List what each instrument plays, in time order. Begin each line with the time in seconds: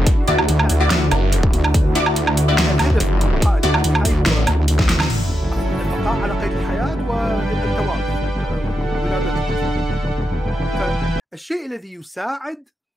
Already playing: supersaw synth D3 D4 E4 F#4, synth stab E4 F#4 D5
0.07 kick, closed hi-hat
0.27 wobble bass D2, synth stab E4 F#4 D5, closed hi-hat
0.38 low woodblock
0.48 wobble bass D2, closed hi-hat
0.59 low woodblock
0.69 wobble bass D2, open hi-hat
0.80 synth stab E4 F#4 D5
0.90 wobble bass D2, snare, closed hi-hat
1.11 detuned saw bass F#1, closed hi-hat, low woodblock
1.32 closed hi-hat
1.43 kick
1.53 wobble bass D2, closed hi-hat
1.64 low woodblock
1.74 wobble bass D2, kick, closed hi-hat
1.95 synth stab E4 F#4 D5, closed hi-hat
2.06 low woodblock
2.16 closed hi-hat
2.27 low woodblock
2.37 open hi-hat
2.48 synth stab E4 F#4 D5
2.58 wobble bass D2, snare, closed hi-hat
2.79 wobble bass D2, snare, closed hi-hat, low woodblock
2.90 kick
3.00 detuned saw bass F#1, closed hi-hat
3.21 closed hi-hat
3.42 kick, closed hi-hat
3.63 wobble bass D2, synth stab E4 F#4 D5, closed hi-hat
3.74 low woodblock
3.84 wobble bass D2, closed hi-hat
3.95 low woodblock
4.05 wobble bass D2, kick, open hi-hat
4.26 detuned saw bass A1, snare, closed hi-hat
4.47 wobble bass D2, closed hi-hat, low woodblock
4.68 closed hi-hat
4.79 kick, snare
4.89 snare, closed hi-hat
5.00 snare, low woodblock
5.10 wobble bass F#1, supersaw synth F#3 C#4 E4 A4, crash, sub drop
6.78 wobble bass G1, supersaw synth G3 D4 B4 G5
8.46 wobble bass D1, supersaw synth D3 D4 A4 F#5
10.13 wobble bass E1, supersaw synth E3 E4 B4 G5